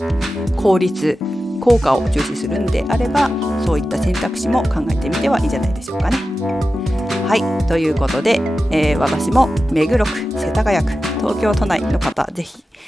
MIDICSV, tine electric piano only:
0, 0, Header, 1, 2, 480
1, 0, Start_track
1, 0, Key_signature, 2, "major"
1, 0, Tempo, 491803
1, 1659, Time_signature, 4, 2, 24, 8
1, 11833, End_track
2, 0, Start_track
2, 0, Title_t, "Tine electric piano"
2, 0, Program_c, 0, 4
2, 100, Note_on_c, 0, 55, 88
2, 101, Note_on_c, 0, 59, 81
2, 103, Note_on_c, 0, 62, 84
2, 104, Note_on_c, 0, 64, 97
2, 480, Note_off_c, 0, 55, 0
2, 480, Note_off_c, 0, 59, 0
2, 481, Note_off_c, 0, 62, 0
2, 482, Note_off_c, 0, 64, 0
2, 576, Note_on_c, 0, 55, 97
2, 579, Note_on_c, 0, 59, 84
2, 579, Note_on_c, 0, 62, 91
2, 581, Note_on_c, 0, 66, 100
2, 1053, Note_off_c, 0, 55, 0
2, 1055, Note_off_c, 0, 59, 0
2, 1055, Note_off_c, 0, 62, 0
2, 1056, Note_off_c, 0, 66, 0
2, 1179, Note_on_c, 0, 55, 98
2, 1180, Note_on_c, 0, 59, 89
2, 1183, Note_on_c, 0, 62, 96
2, 1184, Note_on_c, 0, 64, 111
2, 1560, Note_off_c, 0, 55, 0
2, 1560, Note_off_c, 0, 59, 0
2, 1561, Note_off_c, 0, 62, 0
2, 1562, Note_off_c, 0, 64, 0
2, 2136, Note_on_c, 0, 57, 86
2, 2137, Note_on_c, 0, 61, 71
2, 2139, Note_on_c, 0, 62, 76
2, 2140, Note_on_c, 0, 66, 89
2, 2613, Note_off_c, 0, 57, 0
2, 2614, Note_off_c, 0, 61, 0
2, 2615, Note_off_c, 0, 62, 0
2, 2615, Note_off_c, 0, 66, 0
2, 2736, Note_on_c, 0, 57, 102
2, 2737, Note_on_c, 0, 61, 93
2, 2739, Note_on_c, 0, 62, 94
2, 2739, Note_on_c, 0, 66, 111
2, 3023, Note_off_c, 0, 57, 0
2, 3024, Note_off_c, 0, 61, 0
2, 3024, Note_off_c, 0, 62, 0
2, 3025, Note_off_c, 0, 66, 0
2, 3095, Note_on_c, 0, 57, 89
2, 3096, Note_on_c, 0, 61, 86
2, 3098, Note_on_c, 0, 62, 84
2, 3100, Note_on_c, 0, 66, 103
2, 3192, Note_off_c, 0, 57, 0
2, 3193, Note_off_c, 0, 61, 0
2, 3194, Note_off_c, 0, 62, 0
2, 3195, Note_off_c, 0, 66, 0
2, 3217, Note_on_c, 0, 57, 92
2, 3220, Note_on_c, 0, 61, 87
2, 3222, Note_on_c, 0, 62, 83
2, 3223, Note_on_c, 0, 66, 102
2, 3325, Note_off_c, 0, 57, 0
2, 3329, Note_off_c, 0, 62, 0
2, 3330, Note_off_c, 0, 66, 0
2, 3337, Note_on_c, 0, 57, 93
2, 3339, Note_on_c, 0, 59, 81
2, 3340, Note_off_c, 0, 61, 0
2, 3341, Note_on_c, 0, 62, 83
2, 3342, Note_on_c, 0, 66, 100
2, 3914, Note_off_c, 0, 57, 0
2, 3915, Note_off_c, 0, 59, 0
2, 3916, Note_off_c, 0, 62, 0
2, 3916, Note_off_c, 0, 66, 0
2, 4057, Note_on_c, 0, 57, 83
2, 4059, Note_on_c, 0, 59, 75
2, 4060, Note_on_c, 0, 62, 77
2, 4062, Note_on_c, 0, 66, 91
2, 4534, Note_off_c, 0, 57, 0
2, 4535, Note_off_c, 0, 59, 0
2, 4535, Note_off_c, 0, 62, 0
2, 4536, Note_off_c, 0, 66, 0
2, 4654, Note_on_c, 0, 57, 105
2, 4655, Note_on_c, 0, 59, 90
2, 4657, Note_on_c, 0, 62, 87
2, 4660, Note_on_c, 0, 64, 107
2, 4942, Note_off_c, 0, 57, 0
2, 4942, Note_off_c, 0, 59, 0
2, 4943, Note_off_c, 0, 62, 0
2, 4945, Note_off_c, 0, 64, 0
2, 5018, Note_on_c, 0, 57, 92
2, 5018, Note_on_c, 0, 59, 86
2, 5019, Note_on_c, 0, 74, 77
2, 5021, Note_on_c, 0, 62, 83
2, 5023, Note_on_c, 0, 64, 103
2, 5114, Note_off_c, 0, 57, 0
2, 5114, Note_off_c, 0, 59, 0
2, 5115, Note_off_c, 0, 62, 0
2, 5116, Note_off_c, 0, 64, 0
2, 5136, Note_on_c, 0, 57, 89
2, 5138, Note_on_c, 0, 59, 85
2, 5139, Note_on_c, 0, 62, 81
2, 5141, Note_on_c, 0, 64, 99
2, 5242, Note_off_c, 0, 74, 0
2, 5257, Note_on_c, 0, 81, 69
2, 5481, Note_off_c, 0, 81, 0
2, 5498, Note_off_c, 0, 57, 0
2, 5498, Note_off_c, 0, 59, 0
2, 5499, Note_off_c, 0, 62, 0
2, 5500, Note_off_c, 0, 64, 0
2, 5974, Note_on_c, 0, 55, 81
2, 5975, Note_on_c, 0, 59, 73
2, 5977, Note_on_c, 0, 62, 74
2, 5978, Note_on_c, 0, 66, 91
2, 6452, Note_off_c, 0, 55, 0
2, 6453, Note_off_c, 0, 59, 0
2, 6454, Note_off_c, 0, 62, 0
2, 6454, Note_off_c, 0, 66, 0
2, 6574, Note_on_c, 0, 55, 102
2, 6576, Note_on_c, 0, 59, 91
2, 6577, Note_on_c, 0, 62, 89
2, 6580, Note_on_c, 0, 66, 111
2, 6862, Note_off_c, 0, 55, 0
2, 6863, Note_off_c, 0, 59, 0
2, 6864, Note_off_c, 0, 62, 0
2, 6865, Note_off_c, 0, 66, 0
2, 6932, Note_on_c, 0, 55, 92
2, 6934, Note_on_c, 0, 59, 85
2, 6934, Note_on_c, 0, 62, 84
2, 6938, Note_on_c, 0, 66, 106
2, 7030, Note_off_c, 0, 55, 0
2, 7031, Note_off_c, 0, 59, 0
2, 7031, Note_off_c, 0, 62, 0
2, 7033, Note_off_c, 0, 66, 0
2, 7052, Note_on_c, 0, 55, 92
2, 7054, Note_on_c, 0, 59, 87
2, 7055, Note_on_c, 0, 62, 85
2, 7057, Note_on_c, 0, 66, 104
2, 7415, Note_off_c, 0, 55, 0
2, 7417, Note_off_c, 0, 59, 0
2, 7417, Note_off_c, 0, 62, 0
2, 7418, Note_off_c, 0, 66, 0
2, 7894, Note_on_c, 0, 55, 81
2, 7894, Note_on_c, 0, 59, 76
2, 7896, Note_on_c, 0, 62, 75
2, 7899, Note_on_c, 0, 64, 89
2, 8372, Note_off_c, 0, 55, 0
2, 8372, Note_off_c, 0, 59, 0
2, 8373, Note_off_c, 0, 62, 0
2, 8375, Note_off_c, 0, 64, 0
2, 8494, Note_on_c, 0, 55, 102
2, 8495, Note_on_c, 0, 59, 94
2, 8498, Note_on_c, 0, 62, 92
2, 8499, Note_on_c, 0, 64, 107
2, 8782, Note_off_c, 0, 55, 0
2, 8782, Note_off_c, 0, 59, 0
2, 8784, Note_off_c, 0, 62, 0
2, 8784, Note_off_c, 0, 64, 0
2, 8856, Note_on_c, 0, 55, 94
2, 8857, Note_on_c, 0, 59, 86
2, 8857, Note_on_c, 0, 83, 76
2, 8859, Note_on_c, 0, 62, 85
2, 8860, Note_on_c, 0, 64, 101
2, 8952, Note_off_c, 0, 55, 0
2, 8953, Note_off_c, 0, 59, 0
2, 8954, Note_off_c, 0, 62, 0
2, 8955, Note_off_c, 0, 64, 0
2, 8976, Note_on_c, 0, 55, 88
2, 8978, Note_on_c, 0, 59, 86
2, 8981, Note_on_c, 0, 62, 85
2, 8982, Note_on_c, 0, 64, 101
2, 9305, Note_off_c, 0, 83, 0
2, 9337, Note_off_c, 0, 55, 0
2, 9338, Note_off_c, 0, 59, 0
2, 9340, Note_off_c, 0, 62, 0
2, 9340, Note_off_c, 0, 64, 0
2, 9815, Note_on_c, 0, 57, 83
2, 9816, Note_on_c, 0, 61, 73
2, 9817, Note_on_c, 0, 62, 76
2, 9821, Note_on_c, 0, 66, 92
2, 10293, Note_off_c, 0, 57, 0
2, 10293, Note_off_c, 0, 61, 0
2, 10294, Note_off_c, 0, 62, 0
2, 10296, Note_off_c, 0, 66, 0
2, 10415, Note_on_c, 0, 57, 97
2, 10417, Note_on_c, 0, 61, 91
2, 10419, Note_on_c, 0, 62, 96
2, 10421, Note_on_c, 0, 66, 108
2, 10703, Note_off_c, 0, 57, 0
2, 10704, Note_off_c, 0, 61, 0
2, 10704, Note_off_c, 0, 62, 0
2, 10705, Note_off_c, 0, 66, 0
2, 10775, Note_on_c, 0, 57, 94
2, 10777, Note_on_c, 0, 61, 86
2, 10778, Note_on_c, 0, 62, 82
2, 10780, Note_on_c, 0, 66, 103
2, 10872, Note_off_c, 0, 57, 0
2, 10873, Note_off_c, 0, 61, 0
2, 10874, Note_off_c, 0, 62, 0
2, 10875, Note_off_c, 0, 66, 0
2, 10896, Note_on_c, 0, 57, 96
2, 10898, Note_on_c, 0, 61, 86
2, 10899, Note_on_c, 0, 62, 84
2, 10900, Note_on_c, 0, 66, 98
2, 11004, Note_off_c, 0, 57, 0
2, 11007, Note_off_c, 0, 62, 0
2, 11008, Note_off_c, 0, 66, 0
2, 11016, Note_on_c, 0, 57, 91
2, 11017, Note_on_c, 0, 59, 81
2, 11018, Note_off_c, 0, 61, 0
2, 11018, Note_on_c, 0, 62, 83
2, 11020, Note_on_c, 0, 66, 99
2, 11593, Note_off_c, 0, 57, 0
2, 11594, Note_off_c, 0, 59, 0
2, 11595, Note_off_c, 0, 62, 0
2, 11595, Note_off_c, 0, 66, 0
2, 11734, Note_on_c, 0, 57, 83
2, 11735, Note_on_c, 0, 59, 76
2, 11737, Note_on_c, 0, 62, 73
2, 11739, Note_on_c, 0, 64, 91
2, 11833, Note_off_c, 0, 57, 0
2, 11833, Note_off_c, 0, 59, 0
2, 11833, Note_off_c, 0, 62, 0
2, 11833, Note_off_c, 0, 64, 0
2, 11833, End_track
0, 0, End_of_file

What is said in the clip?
効率効果を重視するんであればそういった選択肢も考えてみてはいいんじゃないでしょうかね。はいということで、えー、私も目黒区世田谷区東京都内の方是非